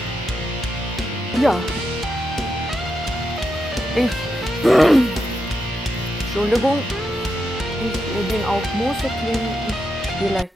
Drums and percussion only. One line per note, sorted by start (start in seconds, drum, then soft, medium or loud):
0.28 kick loud
0.28 ride loud
0.64 kick loud
0.64 ride medium
0.99 kick loud
0.99 snare medium
1.34 snare loud
1.51 snare medium
1.68 kick loud
1.68 splash medium
1.68 crash loud
2.02 kick medium
2.02 ride medium
2.38 kick loud
2.38 snare loud
2.38 ride loud
2.73 kick medium
2.73 ride medium
3.07 kick loud
3.07 ride loud
3.42 kick medium
3.42 ride medium
3.77 kick loud
3.77 snare loud
3.77 ride loud
4.12 kick medium
4.12 ride medium
4.46 kick loud
4.46 ride loud
4.82 kick medium
4.82 ride medium
5.16 kick loud
5.16 snare loud
5.16 ride loud
5.51 kick medium
5.51 ride medium
5.86 kick loud
5.86 ride loud
6.20 kick loud
6.20 ride medium
6.55 kick loud
6.55 snare loud
6.55 ride loud
6.90 kick loud
6.90 ride medium
7.25 kick loud
7.25 ride loud
7.60 kick medium
7.60 ride medium
7.94 kick loud
7.94 snare loud
7.94 ride loud
8.30 kick medium
8.30 ride medium
8.64 kick loud
8.64 ride medium
8.99 kick medium
8.99 ride medium
9.34 kick loud
9.34 snare loud
9.34 ride loud
9.69 kick loud
9.69 ride medium
10.04 kick loud
10.04 ride loud
10.39 kick medium
10.39 ride medium